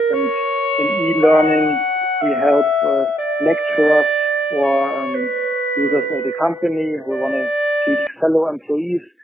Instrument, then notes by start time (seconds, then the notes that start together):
clarinet
Already playing: A#4
0.13 C#5
1.24 F#5
2.22 E5
3.18 D5
4.63 C#5
5.15 B4
7.08 D5